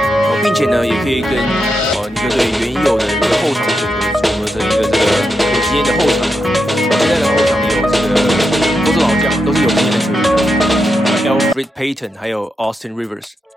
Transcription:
0.00 0.31 G#3 medium
0.00 1.90 G#3 medium
0.00 1.90 B3 medium
0.00 1.89 D#4 medium
0.00 1.92 G#4 medium
0.00 0.32 C#5 medium
0.32 0.40 G#3 loud
0.45 0.91 D#5 medium
0.91 1.00 F#3 medium
1.01 reverse cymbal medium
1.24 1.29 C#4 medium
1.37 1.43 C#4 medium
1.47 1.59 F#3 loud
1.61 1.67 G#3 medium
1.71 1.75 G#3 medium
1.93 11.53 G#3 medium
1.93 11.53 B3 medium
1.93 11.53 D#4 medium
1.93 9.31 B4 medium
1.93 kick medium
1.93 closed hi-hat medium
1.93 riser medium
2.16 2.24 G#3 loud
2.16 closed hi-hat medium
2.30 snare soft
2.39 snare loud
2.39 closed hi-hat medium
2.52 snare soft
2.62 kick medium
2.62 closed hi-hat medium
2.76 2.85 F#3 medium
2.86 3.00 C#5 medium
2.86 kick loud
2.86 closed hi-hat medium
2.99 snare soft
3.09 3.17 D#4 loud
3.09 closed hi-hat medium
3.22 3.31 F#3 medium
3.22 3.28 D#5 medium
3.22 snare medium
3.31 3.40 C#4 medium
3.31 3.41 D#5 medium
3.31 snare loud
3.31 open hi-hat medium
3.45 snare soft
3.55 4.00 G#3 medium
3.55 closed hi-hat medium
3.68 snare medium
3.78 kick loud
3.78 closed hi-hat medium
4.01 4.09 G#3 medium
4.01 closed hi-hat medium
4.14 4.21 D#5 medium
4.24 4.33 D#5 medium
4.24 snare loud
4.24 closed hi-hat medium
4.47 kick medium
4.47 closed hi-hat medium
4.60 4.70 F#3 medium
4.60 closed hi-hat soft
4.70 4.79 C#5 medium
4.70 closed hi-hat medium
4.83 4.90 C#5 medium
4.83 closed hi-hat soft
4.93 5.01 D#4 loud
4.93 snare medium
4.93 closed hi-hat medium
5.00 snare medium
5.00 closed hi-hat medium
5.06 5.16 F#3 medium
5.06 snare medium
5.06 closed hi-hat medium
5.11 snare medium
5.11 closed hi-hat medium
5.15 5.25 C#4 loud
5.15 closed hi-hat medium
5.29 snare soft
5.39 5.85 G#3 medium
5.39 snare medium
5.39 closed hi-hat medium
5.53 snare soft
5.62 kick loud
5.62 closed hi-hat medium
5.85 5.94 G#3 loud
5.85 closed hi-hat medium
5.99 snare soft
6.08 snare loud
6.08 closed hi-hat medium
6.22 snare medium
6.31 kick medium
6.31 closed hi-hat medium
6.45 6.54 F#3 medium
6.55 6.69 C#5 medium
6.55 kick loud
6.55 closed hi-hat medium
6.68 snare soft
6.77 6.86 D#4 loud
6.77 closed hi-hat medium
6.91 7.00 F#3 medium
6.91 6.98 D#5 medium
6.91 snare medium
7.00 7.09 C#4 loud
7.00 7.10 D#5 medium
7.00 snare loud
7.00 open hi-hat medium
7.14 snare soft
7.24 7.69 G#3 medium
7.24 7.71 C#5 medium
7.24 closed hi-hat medium
7.37 snare soft
7.47 kick loud
7.47 closed hi-hat medium
7.70 7.78 G#3 loud
7.70 closed hi-hat medium
7.83 8.30 D#5 medium
7.93 snare loud
7.93 closed hi-hat medium
8.16 snare loud
8.16 closed hi-hat medium
8.29 8.39 F#3 medium
8.29 snare loud
8.29 closed hi-hat medium
8.39 snare loud
8.39 closed hi-hat medium
8.52 snare medium
8.52 closed hi-hat medium
8.62 8.70 D#4 loud
8.62 snare loud
8.62 closed hi-hat medium
8.76 8.85 F#3 medium
8.86 8.94 C#4 loud
8.86 closed hi-hat medium
8.99 snare soft
9.08 9.32 G#3 medium
9.08 closed hi-hat medium
9.21 kick medium
9.31 11.53 C#5 medium
9.31 kick loud
9.31 closed hi-hat medium
9.55 9.63 G#3 medium
9.55 closed hi-hat medium
9.68 snare soft
9.77 snare loud
9.77 closed hi-hat medium
9.90 snare soft
10.00 kick loud
10.00 closed hi-hat medium
10.14 10.23 F#3 medium
10.24 10.39 C#5 medium
10.24 kick loud
10.24 closed hi-hat medium
10.37 snare soft
10.47 10.55 G#3 medium
10.47 closed hi-hat medium
10.60 10.67 D#5 medium
10.60 snare medium
10.70 10.79 D#5 medium
10.70 snare loud
10.70 open hi-hat medium
10.83 snare soft
10.93 closed hi-hat medium
11.05 11.15 F#3 medium
11.05 snare medium
11.16 kick loud
11.16 closed hi-hat medium
11.39 11.47 G#3 loud
11.39 closed hi-hat medium

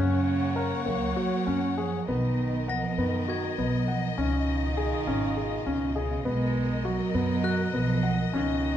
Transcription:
0.00 0.70 F#2 medium
0.00 0.88 C#3 medium
0.00 2.06 A#3 medium
0.00 0.40 C#4 medium
0.00 2.06 C#5 medium
0.00 2.06 F#5 medium
0.00 0.23 F6 medium
0.00 0.22 F#6 medium
0.56 0.78 A#4 medium
0.86 1.11 C#2 medium
0.86 1.79 F#3 medium
0.86 1.08 A#3 medium
1.16 1.39 F#4 medium
1.47 1.98 F#2 medium
1.47 1.70 C#4 medium
1.78 2.08 F3 medium
1.78 2.00 G#4 medium
2.07 2.83 B1 medium
2.07 2.71 D#3 medium
2.07 4.16 B3 medium
2.07 2.53 B3 medium
2.07 4.15 A#4 medium
2.07 6.22 D#5 medium
2.68 3.01 F3 medium
2.68 2.91 F#5 medium
2.68 4.44 A#6 medium
2.98 3.48 F#2 medium
2.98 3.59 D#3 medium
2.98 3.21 B3 medium
3.28 3.50 F#4 medium
3.28 4.44 G#6 soft
3.57 4.08 B1 medium
3.57 3.89 F#3 medium
3.57 3.80 B3 medium
3.87 4.17 F3 medium
3.87 4.10 F#5 medium
4.17 4.92 C#2 medium
4.17 8.77 B2 medium
4.17 5.97 D#3 medium
4.17 4.62 C#4 medium
4.17 6.23 F4 medium
4.77 4.99 G#4 medium
5.07 5.56 G#1 medium
5.07 5.29 C#4 medium
5.37 5.59 G#4 medium
5.66 6.15 C#2 medium
5.66 5.88 C#4 medium
5.96 6.25 C#3 medium
5.96 6.18 G#4 medium
6.25 6.99 B1 medium
6.25 6.87 G#3 medium
6.25 6.70 B3 medium
6.25 8.32 A#4 medium
6.25 8.77 D#5 medium
6.85 7.74 F#3 medium
6.85 7.07 F#4 medium
7.14 7.64 F#2 medium
7.14 7.37 B3 medium
7.44 7.66 F#4 medium
7.44 8.60 F#6 medium
7.73 8.23 B1 medium
7.73 8.30 F3 medium
7.73 7.96 B3 medium
8.03 8.26 F#5 medium
8.33 8.77 C#2 medium
8.33 8.77 D#3 medium
8.33 8.77 C#4 medium
8.33 8.77 F4 medium

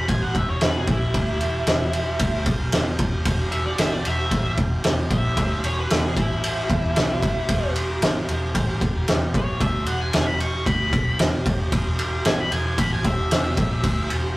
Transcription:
0.08 0.33 A1 medium
0.08 0.22 G#5 medium
0.08 kick medium
0.08 ride medium
0.22 0.37 F#5 medium
0.35 0.60 E1 medium
0.35 0.49 E5 medium
0.35 kick medium
0.35 ride medium
0.50 0.64 C#5 medium
0.61 0.86 E1 medium
0.61 0.78 B4 medium
0.61 snare loud
0.61 ride medium
0.78 0.89 G#4 medium
0.87 1.12 A#1 medium
0.87 2.44 E4 medium
0.87 kick loud
0.87 ride medium
1.14 1.39 D2 medium
1.14 kick loud
1.14 ride medium
1.40 1.65 E1 medium
1.40 ride medium
1.67 2.16 E1 medium
1.67 snare loud
1.67 ride medium
1.93 ride medium
2.19 2.45 D2 medium
2.19 kick loud
2.19 ride loud
2.46 2.71 B1 medium
2.46 kick loud
2.46 ride medium
2.72 2.98 E1 medium
2.72 snare loud
2.72 ride medium
2.99 3.24 E1 medium
2.99 kick loud
2.99 ride medium
3.25 3.75 E1 medium
3.25 kick loud
3.25 ride loud
3.52 3.65 E5 loud
3.52 ride medium
3.66 3.80 D5 medium
3.78 4.03 G1 medium
3.78 3.93 E5 medium
3.78 snare loud
3.78 ride loud
3.93 4.07 D5 medium
4.05 4.30 E1 medium
4.05 4.57 E5 loud
4.05 ride medium
4.31 4.56 A1 medium
4.31 kick loud
4.31 ride medium
4.57 4.82 E1 loud
4.57 kick loud
4.57 ride medium
4.84 5.09 E1 medium
4.84 snare loud
4.84 ride medium
5.11 5.35 A#1 medium
5.11 5.63 E5 medium
5.11 kick loud
5.11 ride medium
5.37 5.62 D2 medium
5.37 kick loud
5.37 ride medium
5.64 5.88 E1 medium
5.64 5.77 C#5 medium
5.64 ride medium
5.80 6.04 B4 medium
5.90 6.15 E1 medium
5.90 snare loud
5.90 ride medium
6.05 6.17 G#4 loud
6.17 6.66 A1 medium
6.17 7.72 E4 medium
6.17 kick loud
6.17 ride medium
6.44 ride medium
6.70 6.94 E2 medium
6.70 kick loud
6.70 ride medium
6.96 7.21 B1 medium
6.96 snare loud
6.96 ride loud
7.23 7.47 G1 medium
7.23 kick loud
7.23 ride medium
7.49 7.98 E1 medium
7.49 kick loud
7.49 ride loud
7.76 ride medium
8.01 8.26 G1 medium
8.01 snare loud
8.01 ride medium
8.28 8.53 E1 medium
8.28 ride medium
8.55 8.79 A1 medium
8.55 kick medium
8.55 ride medium
8.81 9.06 E1 medium
8.81 kick loud
8.81 ride medium
9.08 9.32 E1 medium
9.08 snare loud
9.08 ride medium
9.34 9.59 A#1 medium
9.34 9.61 C#5 medium
9.34 kick loud
9.34 ride medium
9.61 9.85 D2 medium
9.61 9.87 E5 medium
9.61 kick loud
9.61 ride medium
9.86 10.12 E1 medium
9.86 10.01 F#5 loud
9.86 ride medium
10.01 10.26 G#5 medium
10.13 10.63 E1 loud
10.13 snare loud
10.13 ride medium
10.26 10.40 B5 loud
10.40 10.65 C#6 medium
10.40 ride medium
10.66 10.91 D2 medium
10.66 11.18 B5 medium
10.66 kick loud
10.66 ride medium
10.93 11.17 B1 medium
10.93 kick loud
10.93 ride medium
11.19 11.44 E1 medium
11.19 snare loud
11.19 ride medium
11.46 11.71 E1 medium
11.46 kick loud
11.46 ride medium
11.72 12.21 E1 medium
11.72 kick loud
11.72 ride medium
11.99 ride medium
12.25 12.50 G1 medium
12.25 12.40 G#5 medium
12.25 snare loud
12.25 ride medium
12.40 12.52 B5 medium
12.51 12.76 E1 medium
12.51 12.65 G#5 loud
12.51 ride medium
12.66 12.78 G#5 medium
12.78 13.03 A1 medium
12.78 12.92 B5 loud
12.78 kick medium
12.78 ride medium
12.93 13.05 G#5 medium
13.04 13.29 E1 medium
13.04 14.08 E5 loud
13.04 kick loud
13.04 ride medium
13.31 13.55 E1 medium
13.31 snare loud
13.31 ride medium
13.57 13.82 A#1 loud
13.57 kick loud
13.57 ride medium
13.83 14.08 D2 medium
13.83 kick loud
13.83 ride medium
14.10 14.35 E1 medium
14.10 ride medium

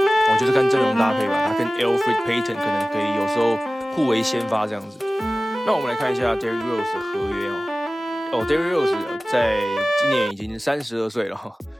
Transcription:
0.07 0.42 A4 loud
0.42 0.77 G4 medium
0.77 0.95 C4 medium
0.95 1.13 A#3 medium
1.10 1.29 C4 medium
1.29 1.47 D4 medium
1.46 1.65 E4 medium
1.65 1.83 F4 medium
1.83 2.01 G4 medium
2.01 2.19 A4 medium
2.19 2.56 F4 medium
2.57 2.90 D4 medium
2.91 3.66 D4 medium
3.65 4.79 C4 medium
5.01 5.17 G4 medium
5.19 5.52 A3 soft
5.19 5.54 A4 medium
5.54 5.89 B4 medium
5.90 6.07 A4 medium
6.08 6.43 G4 medium
6.45 6.61 F4 medium
6.60 6.78 E4 medium
6.78 6.96 A4 medium
6.95 7.14 F4 medium
7.13 7.32 G4 medium
7.32 7.67 F4 medium
7.68 7.85 D4 medium
7.87 8.38 E4 medium
8.40 8.74 F4 medium
8.75 8.91 G4 medium
8.93 9.09 E4 medium
9.08 9.15 F4 medium
9.26 9.42 A4 medium
9.43 9.77 B4 medium
9.77 10.11 D5 medium
10.12 10.29 C5 medium

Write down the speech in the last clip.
我就是看阵容搭配吧，他跟 Alfred Payton 可能可以有时候 互为先发这样子。那我们来看一下 Derrick Rose 的合约哦。哦，Derrick Rose 在今年已经三十二岁了哈。